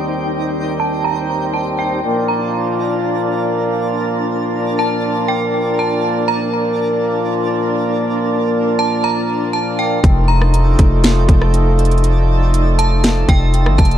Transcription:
<<
  \new Staff \with { instrumentName = "Synth bell" } { \time 4/4 \key bes \major \tempo 4 = 120 r4. a''8 bes''4 a''8 g''8 | r8 bes''8 r2. | r4. a''4 g''4 a''8 | r8 bes''8 r2. |
r4. a''8 bes''4 a''8 g''8 | r8 bes''8 r2. | r4. a''4 g''4 a''8 | }
  \new Staff \with { instrumentName = "Synth texture" } { \time 4/4 \key bes \major << { <ees' g''>1 | a'''1~ | a'''1~ | a'''1~ |
a'''1 | g''1 | a''1 | } \\ { c''1 | <d' bes'>1~ | <d' bes'>1~ | <d' bes'>1~ |
<d' bes'>1 | <ees' a' d''>1~ | <ees' a' d''>1 | } >> }
  \new Staff \with { instrumentName = "Harmonium" } { \clef bass \time 4/4 \key bes \major <ees, ees g c'>1 | <bes, f bes d'>1~ | <bes, f bes d'>1~ | <bes, f bes d'>1~ |
<bes, f bes d'>1 | <f a ees'>1~ | <f a ees'>1 | }
  \new Staff \with { instrumentName = "808-style bass" } { \clef bass \time 4/4 \key bes \major r1 | r1 | r1 | r1 |
r1 | f,,4. f,,4 f,,4.~ | f,,2~ f,,8 f,,8. g,,16 f,,8 | }
  \new DrumStaff \with { instrumentName = "Drums" } \drummode { \time 4/4 r4 r4 r4 r4 | r4 r4 r4 r4 | r4 r4 r4 r4 | r4 r4 r4 r4 |
r4 r4 r4 r4 | <hh bd>8. ss16 hh8 <hh bd>8 <hh sn>8 <hh bd>16 ss16 hh8 hh32 hh32 hh32 hh32 | hh4 hh8 hh8 <hh sn>8 <hh bd>8 hh16 ss16 <hh bd>32 hh32 hh16 | }
>>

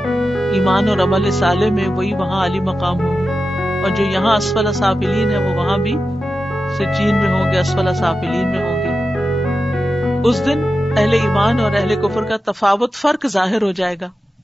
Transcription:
<<
  \new Staff \with { instrumentName = "Clarinet" } { \time 7/8 \key fis \minor \tempo 4 = 102 b'4. fis'8 gis'8 fis'8. r16 | r4. a'8 cis''4. | gis'4 r8 b'4. r8 | cis''4 e''4 e''8 fis''4 |
e''4. b'8 cis''8 b'8. r16 | a'4 cis''4 cis''8 a'8 b'8 | }
  \new Staff \with { instrumentName = "Felt piano" } { \time 7/8 \key fis \minor b8 gis'8 b8 gis'8 b8 fis'8 b8 | cis'8 a'8 cis'8 a'8 cis'8 fis'8 a8 | cis'8 gis'8 b8 gis'8 cis'8 gis'8 b8 | cis'8 a'8 cis'8 a'8 cis'8 fis'8 a8 |
b8 gis'8 b8 gis'8 b8 fis'8 b8 | cis'8 a'8 cis'8 a'8 cis'8 fis'8 a8 | }
  \new Staff \with { instrumentName = "Double bass" } { \clef bass \time 7/8 \key fis \minor fis,,2.~ fis,,8 | fis,,2.~ fis,,8 | fis,,2.~ fis,,8 | fis,,2.~ fis,,8 |
fis,,2.~ fis,,8 | fis,,2.~ fis,,8 | }
>>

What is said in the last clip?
ایمان اور عمل سالے میں وہی وہاں عالی مقام ہوں گے۔ اور جو یہاں اسفل اصافلین ہے وہ وہاں بھی سجین میں ہوں گے، اسفل سافلین میں ہوں گے۔ اس دن اہل ایمان اور اہل کفر کا تفاوت فرق ظاہر ہو جائے گا۔